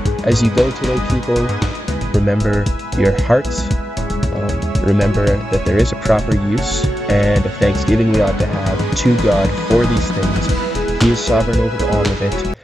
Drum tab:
CC |----------------|----------------|----------------|----------------|
HH |xxxxxxxxxxxxxxxx|x-xxxxxxx-xxx-xx|x-xxxxxxx-xxx-xx|x-xxxxxxx-xxx-xx|
CP |----------------|----------------|----------------|----------------|
SD |----o-o-----o---|----------------|----------------|----------------|
T1 |--------------o-|----------------|----------------|----------------|
T2 |---------------o|o--o--o-o-----o-|o-----o-o--o--o-|o-o-o-o-o-o-o-o-|
CG |-o-o---o------o-|-----------o---o|-o-o---o------o-|-----------o---o|
BD |o-o-o---o---o---|o---o---o---o---|o-o-o---o---o---|o---o---o---o---|

CC |----------------|x---------------|
HH |x-xxxxxxx-xxx-xx|x-xxxxxxx-xxx-xx|
CP |----------------|----x-------x---|
SD |----------------|----o-------o---|
T1 |----------------|----------------|
T2 |oooooooooooooooo|----------------|
CG |-o-o---o------o-|-----------o---o|
BD |o-o-o---o---o---|o---o---o---o---|